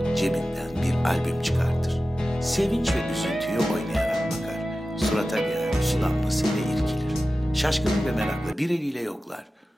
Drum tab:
HH |----------------|x---x---x---x---|x---x---x---x---|
SD |----------------|----o--o----o---|----o-------o---|
BD |----------------|o-----o-----o---|o-----o-----o---|